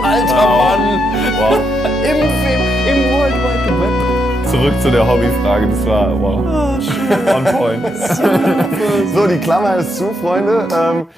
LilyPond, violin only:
\new Staff \with { instrumentName = "Violin" } { \time 3/4 \key b \mixolydian \tempo 4 = 83 a''4. fis''8 cis''4 | dis''4. e''8 b'4 | cis''2 r4 | e''4 fis''4 e''4 |
dis''4 cis''8 b'4. | }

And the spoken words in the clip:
alter Mann! Wow. Im, im, Im World Wide Web. Zurück zu der Hobbyfrage. Das war wow. On point. so, die Klammer ist zu, Freunde. Ähm,